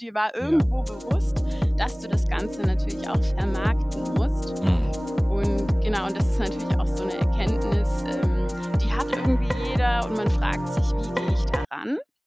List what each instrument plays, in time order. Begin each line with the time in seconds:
0.60 analog synth pad F3 C4 D4 D#4 A#4, kick, shaker
0.87 shaker
1.00 shaker
1.11 kick, shaker
1.36 kick, shaker
1.51 shaker
1.62 kick, shaker
1.88 shaker
2.02 shaker
2.13 kick, shaker
2.39 shaker
2.53 shaker
2.64 kick, shaker
2.90 shaker
3.04 shaker
3.14 kick, shaker
3.40 kick, shaker
3.55 shaker
3.65 kick, shaker
3.92 shaker
4.05 shaker
4.16 kick, shaker
4.42 shaker
4.56 shaker
4.67 kick, shaker
4.93 shaker
5.07 shaker
5.18 kick, shaker
5.43 kick, shaker
5.58 shaker
5.69 kick, shaker
5.95 shaker
6.09 shaker
6.20 kick, shaker
6.46 shaker
6.60 shaker
6.71 kick, shaker
6.97 shaker
7.11 shaker
7.21 kick, shaker
7.47 kick, shaker
7.62 shaker
7.72 kick, shaker
7.98 shaker
8.12 shaker
8.23 kick, shaker
8.49 shaker
8.63 shaker
8.74 analog synth pad C3, kick, shaker
9.00 shaker
9.13 cross-stick, shaker
9.25 kick, shaker
9.50 kick, cross-stick, shaker
9.65 shaker
9.75 kick, shaker
10.02 shaker
10.16 shaker
10.26 kick, shaker
10.53 shaker
10.67 shaker
10.77 kick, shaker
11.04 shaker
11.17 cross-stick, shaker
11.28 kick, shaker
11.54 kick, cross-stick, shaker